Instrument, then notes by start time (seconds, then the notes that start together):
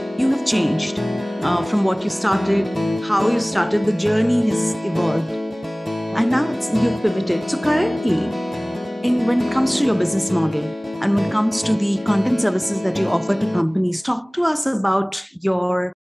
steel-string acoustic guitar
Already playing: B3 E4
0.00 F#3 G#3
0.20 F#3 G#3 B3 E4
0.30 F#3 G#3 B3 E4
0.51 E2 B2 F#3 G#3 B3 E4
0.85 F#3 G#3 B3 E4
0.96 E2 B2 F#3 G#3 B3 E4
1.18 F#3 G#3 B3 E4
1.42 E2 B2 F#3 G#3 B3 E4
1.64 F#3 G#3 B3 E4
1.74 F#3 G#3 B3 E4
1.97 F#3 G#3 B3 E4
2.09 F#3 G#3 B3 E4
2.31 E2 B2 F#3 G#3 B3 E4
2.65 F#3 G#3 B3 E4
2.75 A2 E3 A3 C#4 E4
2.96 E3 A3 C#4 E4
3.20 A2 E3 A3 C#4 E4
3.41 E3 A3 C#4 E4
3.52 A3 C#4 E4
3.74 A3 C#4 E4
3.84 E3 A3 C#4 E4
4.06 A2 E3 A3 C#4 E4
4.41 A3 C#4 E4
4.51 A2 E3 A3 C#4 E4
4.73 E3 A3 C#4 E4
4.95 A2 E3 A3 C#4 E4
5.19 A3 C#4 E4
5.28 A3 C#4 E4
5.51 A3 C#4 E4
5.63 E3 A3 C#4 E4
5.86 A2 E3 A3 C#4 E4
6.19 A3 C#4 E4
6.30 E2 B2 F#3 G#3 B3 E4
6.53 F#3 G#3 B3 E4
6.74 E2 B2 F#3 G#3 B3 E4
6.96 F#3 G#3 B3 E4
7.06 F#3 G#3 B3 E4
7.30 F#3 G#3 B3 E4
7.41 F#3 G#3 B3 E4
7.63 E2 B2 F#3 G#3 B3 E4
7.97 F#3 G#3 B3 E4
8.08 E2 B2 F#3 G#3 B3 E4
8.31 F#3 G#3 B3 E4
8.52 E2 B2 F#3 G#3 B3 E4
8.75 F#3 G#3 B3 E4
8.84 F#3 G#3 B3 E4
9.08 F#3 G#3 B3 E4
9.18 F#3 G#3 B3 E4
9.39 E2 B2 F#3 G#3 B3 E4
9.73 F#3 G#3 B3 E4
9.84 A2 E3 A3 C#4 E4
10.17 A3 C#4 E4
10.29 A2 E3 A3 C#4 E4
10.51 E3 A3 C#4 E4
10.61 A3 C#4 E4
10.84 A3 C#4 E4
10.94 E3 A3 C#4 E4
11.17 A2 E3 A3 C#4 E4
11.29 A3 C#4 E4
11.52 A3 C#4 E4
11.63 A2 E3 A3 C#4 E4
11.73 A3 C#4 E4
11.96 A3 C#4 E4
12.07 A2 E3 A3 C#4 E4
12.29 E3 A3 C#4 E4
12.41 A3 C#4 E4
12.62 A3 C#4 E4
12.73 E3 A3 C#4 E4
12.95 A2 E3 A3 C#4 E4
13.08 A3 C#4 E4
13.28 A3 C#4 E4
13.41 A2 E3 A3 C#4 E4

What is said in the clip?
You have changed uh, from what you started, how you started, the journey has evolved. And now you've pivoted. So currently, in when it comes to your business model and when it comes to the content services that you offer to companies, talk to us about your